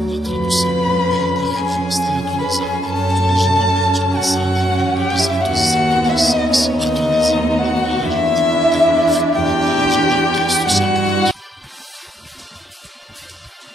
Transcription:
0, 0, Header, 1, 5, 480
1, 0, Start_track
1, 0, Tempo, 859599
1, 154, Time_signature, 12, 3, 24, 8
1, 3034, Tempo, 872093
1, 6268, End_track
2, 0, Start_track
2, 0, Title_t, "Violin"
2, 0, Program_c, 0, 40
2, 143, Note_on_c, 0, 83, 102
2, 874, Note_on_c, 0, 80, 89
2, 882, Note_off_c, 0, 83, 0
2, 1332, Note_on_c, 0, 83, 89
2, 1340, Note_off_c, 0, 80, 0
2, 1468, Note_on_c, 0, 80, 91
2, 1477, Note_off_c, 0, 83, 0
2, 1590, Note_on_c, 0, 81, 120
2, 1598, Note_off_c, 0, 80, 0
2, 2324, Note_on_c, 0, 78, 109
2, 2332, Note_off_c, 0, 81, 0
2, 2789, Note_off_c, 0, 78, 0
2, 2793, Note_on_c, 0, 79, 113
2, 2907, Note_on_c, 0, 76, 102
2, 2915, Note_off_c, 0, 79, 0
2, 3021, Note_on_c, 0, 78, 122
2, 3029, Note_off_c, 0, 76, 0
2, 3397, Note_on_c, 0, 76, 99
2, 3405, Note_off_c, 0, 78, 0
2, 3506, Note_off_c, 0, 76, 0
2, 3510, Note_on_c, 0, 75, 104
2, 3629, Note_off_c, 0, 75, 0
2, 3632, Note_on_c, 0, 73, 82
2, 3754, Note_on_c, 0, 75, 104
2, 3762, Note_off_c, 0, 73, 0
2, 4218, Note_on_c, 0, 78, 103
2, 4226, Note_off_c, 0, 75, 0
2, 4461, Note_on_c, 0, 76, 121
2, 4469, Note_off_c, 0, 78, 0
2, 5185, Note_off_c, 0, 76, 0
2, 5187, Note_on_c, 0, 79, 127
2, 5899, Note_off_c, 0, 79, 0
2, 5907, Note_on_c, 0, 78, 127
2, 6268, Note_off_c, 0, 78, 0
2, 6268, End_track
3, 0, Start_track
3, 0, Title_t, "Violin"
3, 0, Program_c, 1, 40
3, 147, Note_on_c, 1, 71, 97
3, 847, Note_off_c, 1, 71, 0
3, 866, Note_on_c, 1, 68, 88
3, 1342, Note_on_c, 1, 71, 86
3, 1351, Note_off_c, 1, 68, 0
3, 1456, Note_on_c, 1, 68, 87
3, 1464, Note_off_c, 1, 71, 0
3, 1579, Note_on_c, 1, 69, 97
3, 1588, Note_off_c, 1, 68, 0
3, 2304, Note_on_c, 1, 66, 84
3, 2312, Note_off_c, 1, 69, 0
3, 2771, Note_off_c, 1, 66, 0
3, 2774, Note_on_c, 1, 67, 86
3, 2897, Note_on_c, 1, 64, 80
3, 2905, Note_off_c, 1, 67, 0
3, 3024, Note_on_c, 1, 66, 95
3, 3033, Note_off_c, 1, 64, 0
3, 3399, Note_on_c, 1, 64, 86
3, 3407, Note_off_c, 1, 66, 0
3, 3513, Note_on_c, 1, 63, 89
3, 3521, Note_off_c, 1, 64, 0
3, 3624, Note_on_c, 1, 61, 76
3, 3632, Note_off_c, 1, 63, 0
3, 3749, Note_off_c, 1, 61, 0
3, 3754, Note_on_c, 1, 63, 104
3, 4234, Note_on_c, 1, 66, 101
3, 4243, Note_off_c, 1, 63, 0
3, 4465, Note_on_c, 1, 64, 101
3, 4473, Note_off_c, 1, 66, 0
3, 5179, Note_on_c, 1, 67, 122
3, 5187, Note_off_c, 1, 64, 0
3, 5909, Note_on_c, 1, 66, 124
3, 5918, Note_off_c, 1, 67, 0
3, 6268, Note_off_c, 1, 66, 0
3, 6268, End_track
4, 0, Start_track
4, 0, Title_t, "Viola"
4, 0, Program_c, 2, 41
4, 0, Note_on_c, 2, 54, 68
4, 143, Note_off_c, 2, 54, 0
4, 383, Note_on_c, 2, 61, 65
4, 1092, Note_off_c, 2, 61, 0
4, 1107, Note_on_c, 2, 61, 63
4, 1572, Note_off_c, 2, 61, 0
4, 1576, Note_on_c, 2, 61, 67
4, 1819, Note_off_c, 2, 61, 0
4, 1822, Note_on_c, 2, 61, 76
4, 2533, Note_off_c, 2, 61, 0
4, 2545, Note_on_c, 2, 61, 82
4, 3019, Note_off_c, 2, 61, 0
4, 3270, Note_on_c, 2, 59, 77
4, 3975, Note_off_c, 2, 59, 0
4, 3995, Note_on_c, 2, 59, 75
4, 4455, Note_off_c, 2, 59, 0
4, 4458, Note_on_c, 2, 62, 62
4, 4690, Note_off_c, 2, 62, 0
4, 4693, Note_on_c, 2, 62, 87
4, 5410, Note_off_c, 2, 62, 0
4, 5420, Note_on_c, 2, 62, 86
4, 5899, Note_off_c, 2, 62, 0
4, 6143, Note_on_c, 2, 64, 89
4, 6268, Note_off_c, 2, 64, 0
4, 6268, End_track
5, 0, Start_track
5, 0, Title_t, "Cello"
5, 0, Program_c, 3, 42
5, 0, Note_on_c, 3, 38, 71
5, 67, Note_off_c, 3, 38, 0
5, 145, Note_on_c, 3, 41, 85
5, 784, Note_off_c, 3, 41, 0
5, 872, Note_on_c, 3, 41, 72
5, 1503, Note_off_c, 3, 41, 0
5, 1582, Note_on_c, 3, 42, 80
5, 2225, Note_off_c, 3, 42, 0
5, 2311, Note_on_c, 3, 42, 81
5, 2946, Note_off_c, 3, 42, 0
5, 3034, Note_on_c, 3, 39, 89
5, 3672, Note_off_c, 3, 39, 0
5, 3760, Note_on_c, 3, 39, 90
5, 4386, Note_off_c, 3, 39, 0
5, 4470, Note_on_c, 3, 40, 94
5, 5104, Note_off_c, 3, 40, 0
5, 5192, Note_on_c, 3, 40, 99
5, 5830, Note_off_c, 3, 40, 0
5, 5913, Note_on_c, 3, 43, 102
5, 6268, Note_off_c, 3, 43, 0
5, 6268, End_track
0, 0, End_of_file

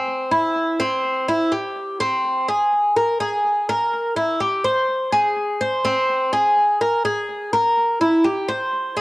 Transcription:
0, 0, Header, 1, 2, 480
1, 0, Start_track
1, 0, Tempo, 480384
1, 76, Time_signature, 4, 2, 24, 8
1, 8994, End_track
2, 0, Start_track
2, 0, Title_t, "Cuban tres"
2, 0, Program_c, 0, 25
2, 0, Note_on_c, 0, 60, 83
2, 302, Note_off_c, 0, 60, 0
2, 314, Note_on_c, 0, 64, 71
2, 781, Note_off_c, 0, 64, 0
2, 796, Note_on_c, 0, 60, 83
2, 1263, Note_off_c, 0, 60, 0
2, 1283, Note_on_c, 0, 64, 76
2, 1513, Note_off_c, 0, 64, 0
2, 1517, Note_on_c, 0, 67, 68
2, 1983, Note_off_c, 0, 67, 0
2, 2001, Note_on_c, 0, 60, 89
2, 2465, Note_off_c, 0, 60, 0
2, 2483, Note_on_c, 0, 68, 73
2, 2946, Note_off_c, 0, 68, 0
2, 2962, Note_on_c, 0, 70, 69
2, 3193, Note_off_c, 0, 70, 0
2, 3200, Note_on_c, 0, 68, 80
2, 3664, Note_off_c, 0, 68, 0
2, 3687, Note_on_c, 0, 70, 83
2, 4148, Note_off_c, 0, 70, 0
2, 4160, Note_on_c, 0, 64, 71
2, 4391, Note_off_c, 0, 64, 0
2, 4399, Note_on_c, 0, 67, 71
2, 4631, Note_off_c, 0, 67, 0
2, 4639, Note_on_c, 0, 72, 83
2, 5103, Note_off_c, 0, 72, 0
2, 5120, Note_on_c, 0, 68, 89
2, 5583, Note_off_c, 0, 68, 0
2, 5603, Note_on_c, 0, 72, 83
2, 5832, Note_off_c, 0, 72, 0
2, 5841, Note_on_c, 0, 60, 89
2, 6304, Note_off_c, 0, 60, 0
2, 6322, Note_on_c, 0, 68, 80
2, 6784, Note_off_c, 0, 68, 0
2, 6805, Note_on_c, 0, 70, 76
2, 7033, Note_off_c, 0, 70, 0
2, 7043, Note_on_c, 0, 68, 74
2, 7505, Note_off_c, 0, 68, 0
2, 7524, Note_on_c, 0, 70, 86
2, 7986, Note_off_c, 0, 70, 0
2, 8002, Note_on_c, 0, 64, 71
2, 8232, Note_off_c, 0, 64, 0
2, 8237, Note_on_c, 0, 67, 71
2, 8470, Note_off_c, 0, 67, 0
2, 8478, Note_on_c, 0, 72, 79
2, 8943, Note_off_c, 0, 72, 0
2, 8960, Note_on_c, 0, 68, 83
2, 8994, Note_off_c, 0, 68, 0
2, 8994, End_track
0, 0, End_of_file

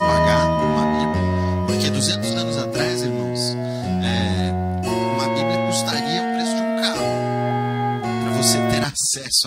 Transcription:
0, 0, Header, 1, 5, 480
1, 0, Start_track
1, 0, Key_signature, 5, "major"
1, 0, Tempo, 1094891
1, 1214, Time_signature, 4, 2, 24, 8
1, 1214, Tempo, 1052632
1, 3982, End_track
2, 0, Start_track
2, 0, Title_t, "Flute"
2, 0, Program_c, 0, 73
2, 0, Note_on_c, 0, 83, 96
2, 735, Note_off_c, 0, 83, 0
2, 974, Note_on_c, 0, 73, 70
2, 1213, Note_on_c, 0, 75, 56
2, 1220, Note_off_c, 0, 73, 0
2, 1571, Note_off_c, 0, 75, 0
2, 1574, Note_on_c, 0, 76, 72
2, 1693, Note_on_c, 0, 78, 64
2, 1700, Note_off_c, 0, 76, 0
2, 1814, Note_on_c, 0, 80, 65
2, 1821, Note_off_c, 0, 78, 0
2, 1935, Note_off_c, 0, 80, 0
2, 1937, Note_on_c, 0, 78, 73
2, 2175, Note_on_c, 0, 82, 77
2, 2182, Note_off_c, 0, 78, 0
2, 2415, Note_on_c, 0, 80, 73
2, 2422, Note_off_c, 0, 82, 0
2, 2654, Note_on_c, 0, 78, 78
2, 2660, Note_off_c, 0, 80, 0
2, 2894, Note_on_c, 0, 76, 89
2, 2901, Note_off_c, 0, 78, 0
2, 3132, Note_off_c, 0, 76, 0
2, 3135, Note_on_c, 0, 75, 79
2, 3374, Note_on_c, 0, 80, 81
2, 3381, Note_off_c, 0, 75, 0
2, 3610, Note_on_c, 0, 78, 71
2, 3617, Note_off_c, 0, 80, 0
2, 3727, Note_off_c, 0, 78, 0
2, 3730, Note_on_c, 0, 76, 76
2, 3852, Note_on_c, 0, 75, 93
2, 3859, Note_off_c, 0, 76, 0
2, 3982, Note_off_c, 0, 75, 0
2, 3982, End_track
3, 0, Start_track
3, 0, Title_t, "Violin"
3, 0, Program_c, 1, 40
3, 0, Note_on_c, 1, 75, 87
3, 957, Note_off_c, 1, 75, 0
3, 2175, Note_on_c, 1, 73, 70
3, 2636, Note_off_c, 1, 73, 0
3, 2652, Note_on_c, 1, 70, 65
3, 3124, Note_off_c, 1, 70, 0
3, 3136, Note_on_c, 1, 68, 73
3, 3618, Note_on_c, 1, 66, 68
3, 3625, Note_off_c, 1, 68, 0
3, 3982, Note_off_c, 1, 66, 0
3, 3982, End_track
4, 0, Start_track
4, 0, Title_t, "Harpsichord"
4, 0, Program_c, 2, 6
4, 0, Note_on_c, 2, 63, 47
4, 0, Note_on_c, 2, 66, 44
4, 0, Note_on_c, 2, 71, 55
4, 16, Note_on_c, 2, 40, 61
4, 123, Note_off_c, 2, 63, 0
4, 124, Note_off_c, 2, 66, 0
4, 125, Note_off_c, 2, 71, 0
4, 240, Note_off_c, 2, 40, 0
4, 260, Note_on_c, 2, 39, 48
4, 481, Note_off_c, 2, 39, 0
4, 500, Note_on_c, 2, 42, 56
4, 720, Note_off_c, 2, 42, 0
4, 738, Note_on_c, 2, 44, 53
4, 738, Note_on_c, 2, 63, 50
4, 739, Note_on_c, 2, 66, 47
4, 742, Note_on_c, 2, 71, 49
4, 959, Note_off_c, 2, 44, 0
4, 978, Note_on_c, 2, 46, 58
4, 1081, Note_off_c, 2, 63, 0
4, 1082, Note_off_c, 2, 66, 0
4, 1084, Note_off_c, 2, 71, 0
4, 1197, Note_off_c, 2, 46, 0
4, 1199, Note_on_c, 2, 63, 37
4, 1205, Note_on_c, 2, 66, 36
4, 1213, Note_on_c, 2, 71, 36
4, 1219, Note_on_c, 2, 47, 40
4, 1681, Note_off_c, 2, 47, 0
4, 1701, Note_on_c, 2, 42, 50
4, 2149, Note_off_c, 2, 63, 0
4, 2152, Note_off_c, 2, 66, 0
4, 2154, Note_on_c, 2, 64, 41
4, 2156, Note_off_c, 2, 71, 0
4, 2159, Note_off_c, 2, 42, 0
4, 2162, Note_on_c, 2, 66, 41
4, 2169, Note_on_c, 2, 73, 43
4, 2175, Note_on_c, 2, 46, 45
4, 2636, Note_off_c, 2, 46, 0
4, 2652, Note_on_c, 2, 58, 49
4, 3106, Note_off_c, 2, 64, 0
4, 3110, Note_off_c, 2, 66, 0
4, 3113, Note_off_c, 2, 73, 0
4, 3114, Note_on_c, 2, 63, 42
4, 3115, Note_off_c, 2, 58, 0
4, 3121, Note_on_c, 2, 66, 38
4, 3127, Note_on_c, 2, 71, 42
4, 3135, Note_on_c, 2, 47, 45
4, 3597, Note_off_c, 2, 47, 0
4, 3616, Note_on_c, 2, 46, 55
4, 3982, Note_off_c, 2, 46, 0
4, 3982, Note_off_c, 2, 63, 0
4, 3982, Note_off_c, 2, 66, 0
4, 3982, Note_off_c, 2, 71, 0
4, 3982, End_track
5, 0, Start_track
5, 0, Title_t, "Cello"
5, 0, Program_c, 3, 42
5, 13, Note_on_c, 3, 40, 67
5, 251, Note_off_c, 3, 40, 0
5, 256, Note_on_c, 3, 39, 81
5, 495, Note_on_c, 3, 42, 69
5, 502, Note_off_c, 3, 39, 0
5, 732, Note_off_c, 3, 42, 0
5, 735, Note_on_c, 3, 44, 60
5, 973, Note_on_c, 3, 46, 58
5, 980, Note_off_c, 3, 44, 0
5, 1211, Note_off_c, 3, 46, 0
5, 1214, Note_on_c, 3, 47, 53
5, 1696, Note_on_c, 3, 42, 57
5, 1703, Note_off_c, 3, 47, 0
5, 2175, Note_off_c, 3, 42, 0
5, 2177, Note_on_c, 3, 46, 61
5, 2654, Note_on_c, 3, 58, 52
5, 2661, Note_off_c, 3, 46, 0
5, 3133, Note_off_c, 3, 58, 0
5, 3135, Note_on_c, 3, 47, 62
5, 3606, Note_off_c, 3, 47, 0
5, 3616, Note_on_c, 3, 46, 74
5, 3982, Note_off_c, 3, 46, 0
5, 3982, End_track
0, 0, End_of_file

